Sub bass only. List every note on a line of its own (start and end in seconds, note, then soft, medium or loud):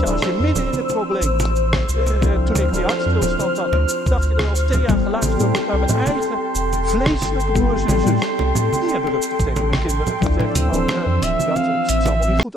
0.06 0.19 D1 medium
0.40 0.53 F2 medium
0.55 0.70 D1 medium
1.21 1.84 A1 medium
1.89 2.51 C2 medium
2.55 2.70 D2 medium
2.72 2.86 D1 medium
3.06 3.19 F2 medium
3.22 3.36 D1 medium
3.72 3.85 D2 loud
4.06 4.84 D2 medium
4.89 5.03 A1 loud
5.22 5.37 A1 medium
5.40 5.53 A2 medium
5.73 5.86 C2 medium
5.89 6.03 A2 medium
6.55 7.17 E1 loud
7.22 7.84 G1 medium
7.88 8.03 A1 medium
8.06 8.19 A2 medium
8.40 8.53 C2 medium
8.55 8.70 A2 medium
9.39 9.84 A1 medium
9.88 10.03 A1 loud
10.22 10.36 D2 medium
10.55 10.70 D2 medium
10.72 10.86 D1 medium
11.06 11.19 F2 medium
11.22 11.36 D1 medium
11.89 12.43 A1 loud